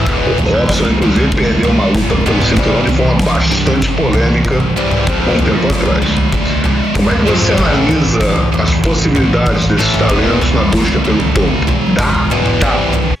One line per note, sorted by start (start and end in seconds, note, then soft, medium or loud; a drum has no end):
0.06 0.36 E2 medium
0.06 0.37 B2 medium
0.06 0.36 E3 medium
0.06 0.37 G#3 medium
0.06 0.37 B3 loud
0.06 kick loud
0.06 floor tom medium
0.38 0.67 E2 medium
0.38 0.67 B2 medium
0.38 0.67 E3 medium
0.38 0.67 G#3 medium
0.38 floor tom medium
0.54 0.83 E2 medium
0.69 0.98 E2 medium
0.69 0.98 B2 medium
0.69 0.98 E3 medium
0.69 0.98 G#3 medium
0.69 kick medium
0.69 snare medium
0.85 floor tom medium
1.01 1.60 D2 medium
1.01 1.29 E2 medium
1.01 1.30 B2 medium
1.01 1.29 E3 medium
1.01 1.30 G#3 medium
1.16 floor tom medium
1.32 1.60 E2 medium
1.32 1.61 B2 medium
1.32 1.60 E3 medium
1.32 1.60 G#3 medium
1.32 kick loud
1.63 1.78 B1 medium
1.63 1.92 E2 medium
1.63 1.92 B2 medium
1.63 1.92 E3 medium
1.63 1.92 G#3 medium
1.63 floor tom medium
1.94 2.24 E1 loud
1.94 2.23 E2 medium
1.94 2.23 B2 medium
1.94 2.23 E3 medium
1.94 2.23 G#3 medium
1.94 kick loud
1.94 snare medium
1.94 mid tom medium
2.10 floor tom medium
2.26 2.56 E1 medium
2.26 2.55 E2 medium
2.26 2.56 B2 medium
2.26 2.56 E3 medium
2.26 2.55 G#3 medium
2.26 2.56 B3 medium
2.26 mid tom medium
2.41 mid tom medium
2.56 2.86 C2 medium
2.56 2.87 C3 medium
2.56 2.87 E3 medium
2.56 2.87 G3 medium
2.56 kick loud
2.56 floor tom medium
2.87 3.17 C3 medium
2.87 3.17 E3 medium
2.87 floor tom medium
3.05 3.34 C2 medium
3.19 3.48 C3 medium
3.19 3.48 E3 medium
3.19 kick loud
3.19 snare medium
3.35 floor tom medium
3.51 3.81 G2 medium
3.51 3.79 C3 medium
3.51 3.79 E3 medium
3.67 floor tom medium
3.82 4.11 C3 medium
3.82 4.11 E3 medium
3.82 kick loud
4.13 5.04 C2 medium
4.13 4.42 C3 medium
4.13 4.42 E3 medium
4.13 floor tom medium
4.44 4.73 C3 medium
4.44 4.73 E3 medium
4.44 kick loud
4.44 mid tom medium
4.60 floor tom medium
4.76 5.06 C3 medium
4.76 5.06 E3 medium
4.76 5.06 G3 medium
4.91 mid tom medium
5.07 5.52 F2 medium
5.07 5.38 F2 medium
5.07 5.38 C3 medium
5.07 5.37 F3 medium
5.07 5.37 G#3 medium
5.07 5.37 C4 medium
5.07 kick loud
5.07 floor tom medium
5.39 5.67 F2 medium
5.39 5.68 C3 medium
5.39 5.68 F3 medium
5.39 5.68 G#3 medium
5.39 floor tom medium
5.54 5.84 F3 medium
5.70 5.99 F2 medium
5.70 5.99 C3 medium
5.70 5.99 F3 medium
5.70 5.99 G#3 medium
5.70 kick loud
5.70 snare medium
5.86 floor tom medium
6.02 6.61 D2 medium
6.02 6.30 F2 medium
6.02 6.30 C3 medium
6.02 6.30 F3 medium
6.02 6.30 G#3 medium
6.17 floor tom medium
6.32 6.62 F2 medium
6.32 6.62 C3 medium
6.32 6.61 F3 medium
6.32 6.61 G#3 medium
6.32 kick medium
6.64 6.80 C2 medium
6.64 6.93 F2 medium
6.64 6.93 C3 medium
6.64 6.93 F3 medium
6.64 6.93 G#3 medium
6.64 floor tom medium
6.95 7.25 F2 loud
6.95 7.24 F2 medium
6.95 7.24 C3 medium
6.95 7.24 F3 medium
6.95 7.24 G#3 medium
6.95 kick loud
6.95 snare medium
6.95 mid tom medium
7.11 floor tom medium
7.26 7.57 F2 medium
7.26 7.57 C3 medium
7.26 7.56 F3 medium
7.26 7.57 G#3 medium
7.26 7.57 C4 medium
7.26 mid tom medium
7.42 mid tom medium
7.57 7.88 A1 loud
7.57 7.88 A2 medium
7.57 7.88 E3 medium
7.57 7.88 A3 medium
7.57 kick loud
7.57 floor tom medium
7.89 8.18 A2 medium
7.89 8.18 E3 medium
7.89 floor tom medium
8.06 8.36 A1 medium
8.20 8.49 A2 medium
8.20 8.50 E3 medium
8.20 kick loud
8.20 snare medium
8.36 floor tom medium
8.52 8.83 E2 medium
8.52 8.81 A2 medium
8.52 8.81 E3 medium
8.68 floor tom medium
8.84 9.12 A2 medium
8.84 9.13 E3 medium
8.84 kick loud
9.15 10.07 A1 medium
9.15 9.44 A2 medium
9.15 9.44 E3 medium
9.15 floor tom medium
9.46 9.76 A2 medium
9.46 9.76 E3 medium
9.46 kick loud
9.46 mid tom medium
9.62 floor tom medium
9.77 10.08 A2 medium
9.77 10.08 E3 medium
9.77 10.08 A3 medium
9.94 mid tom medium
10.09 10.55 E1 medium
10.09 10.40 E2 medium
10.09 10.40 B2 medium
10.09 10.39 E3 medium
10.09 10.39 G#3 medium
10.09 10.40 B3 loud
10.09 kick loud
10.09 floor tom medium
10.41 10.70 B2 medium
10.41 10.70 E3 medium
10.41 10.70 G#3 medium
10.41 floor tom medium
10.58 10.87 E2 loud
10.72 11.02 E2 medium
10.72 11.02 B2 medium
10.72 11.01 E3 medium
10.72 11.01 G#3 medium
10.72 kick loud
10.72 snare medium
10.88 floor tom medium
11.04 11.64 D2 medium
11.04 11.33 E2 medium
11.04 11.33 B2 medium
11.04 11.33 E3 medium
11.04 11.33 G#3 medium
11.20 floor tom medium
11.36 11.64 E2 medium
11.36 11.65 B2 medium
11.36 11.65 E3 medium
11.36 11.65 G#3 medium
11.36 kick loud
11.67 11.83 B1 medium
11.67 11.96 E2 medium
11.67 11.96 B2 medium
11.67 11.96 E3 medium
11.67 11.96 G#3 medium
11.67 floor tom medium
11.99 12.29 E1 medium
11.99 12.28 E2 medium
11.99 12.28 B2 medium
11.99 12.28 E3 medium
11.99 12.28 G#3 medium
11.99 kick loud
11.99 snare medium
11.99 mid tom medium
12.15 floor tom medium
12.30 12.61 E1 loud
12.30 12.61 E2 medium
12.30 12.61 B2 medium
12.30 12.61 E3 medium
12.30 12.61 G#3 medium
12.30 12.61 B3 medium
12.30 mid tom medium
12.46 mid tom medium
12.62 12.92 C2 loud
12.62 12.92 C3 medium
12.62 12.92 E3 medium
12.62 12.92 G3 medium
12.62 kick loud
12.62 floor tom medium
12.93 13.16 C3 medium
12.93 13.16 E3 medium
12.93 floor tom medium
13.10 13.16 C2 medium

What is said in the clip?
O Robson, inclusive, perdeu uma luta pelo cinturão de forma bastante polêmica um tempo atrás. Como é que você analisa as possibilidades desses talentos na busca pelo topo? Dá? Dá.